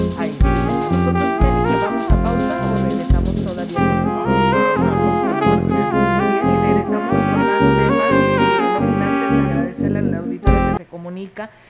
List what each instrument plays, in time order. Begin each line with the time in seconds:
Already playing: alto saxophone G#4, cornet C5
0.10 snare
0.18 euphonium G#3 C4, snare
0.31 snare
0.39 tuba A#1, alto saxophone C#4, cornet G4, kick
0.55 snare
0.66 euphonium A#3, alto saxophone F4, cornet G#4, snare
0.70 euphonium C#4
0.80 snare
0.89 tuba F2, alto saxophone C#4, cornet G4, snare
1.14 cornet G4
1.19 euphonium A#3 C#4, alto saxophone E4, snare
1.39 tuba A#1, cornet G#4, kick
1.44 alto saxophone F4
1.65 euphonium A#3 C#4, cornet A#4, snare
1.70 alto saxophone G4
1.78 snare
1.87 euphonium A#3 C#4, cornet G4
1.91 alto saxophone E4
1.99 snare
2.08 tuba F1, alto saxophone C4, cornet F4, kick
2.24 snare
2.37 euphonium G#3 C4, snare
2.49 snare
2.59 tuba C2, snare
2.75 snare
2.86 euphonium G#3 C4, snare
2.99 snare
3.09 tuba F1, kick
3.24 snare
3.33 euphonium G#3 C4, snare
3.46 snare
3.56 euphonium G#3 C4, snare
3.68 snare
3.76 tuba F1, euphonium G#3 C4, alto saxophone C4, cornet G4
4.04 euphonium G#3 C4, alto saxophone F4, cornet G#4
4.25 tuba C2, euphonium G#3 C4, alto saxophone F4, cornet A#4
4.53 euphonium G#3 C4, alto saxophone G#4, cornet C5
4.76 tuba F1, euphonium G#3 C4, alto saxophone F4, cornet G#4
4.82 alto saxophone G4, cornet A#4
4.91 cornet G#4
4.96 alto saxophone F4
5.01 euphonium G#3 C4
5.22 euphonium G#3 C4, alto saxophone E4, cornet G4
5.27 alto saxophone C#4, cornet F4
5.33 alto saxophone E4, cornet G4
5.41 tuba F1, euphonium G#3 C4, cornet G#4
5.47 alto saxophone F4
5.71 euphonium G#3 C4, alto saxophone F4, cornet G#4
5.92 tuba C2, euphonium G#3 C4, alto saxophone C4, cornet F4
6.20 euphonium G#3 C4, cornet G4
6.24 alto saxophone E4
6.41 tuba F1, euphonium G#3 C4, alto saxophone F4, cornet G#4
6.67 euphonium G#3 C4
6.83 euphonium C4, alto saxophone E4, cornet G4
6.88 euphonium G#3, alto saxophone C#4, cornet F4
7.10 tuba G1, euphonium A#3 C#4, alto saxophone C#4, cornet G4
7.36 euphonium A#3 C#4, cornet A#4
7.43 alto saxophone G4
7.60 tuba C#2, euphonium A#3 C#4
7.88 euphonium A#3 C#4, cornet C#5
7.92 alto saxophone A#4
8.09 tuba G1, euphonium A#3 C#4, alto saxophone G4, cornet C5
8.37 euphonium A#3 C#4, alto saxophone G4, cornet A#4
8.57 euphonium A#3 C#4, alto saxophone F4, cornet G#4
8.79 tuba G1, euphonium A#3 C#4, alto saxophone C#4, cornet G4
9.07 euphonium A#3 C#4
9.29 tuba C#2, euphonium A#3 C#4
9.56 euphonium A#3 C#4
9.77 tuba G1, euphonium A#3 C#4
10.03 euphonium A#3 C#4
10.23 euphonium A#3 C#4
10.44 tuba F1, euphonium G#3 C4, alto saxophone C4, cornet G4, kick
10.70 euphonium G#3 C4, alto saxophone F4, cornet G#4